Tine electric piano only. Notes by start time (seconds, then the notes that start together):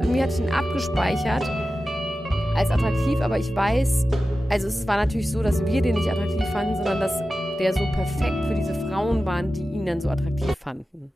Already playing: E3
0.01 B3 F#4
0.05 G4 A4
0.10 D5
2.71 B2 B3
2.77 E4 A4
2.83 C#5
5.43 E3 B3
5.48 F#4 G4
5.53 A4 D5
8.18 B3 D4
8.23 E4 F#4
8.29 D5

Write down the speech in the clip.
Irgendwie hatte ich ihn abgespeichert als attraktiv, aber ich weiß, also es war natürlich so, dass wir den nicht attraktiv fanden, sondern dass der so perfekt für diese Frauen waren, die ihn dann so attraktiv fanden.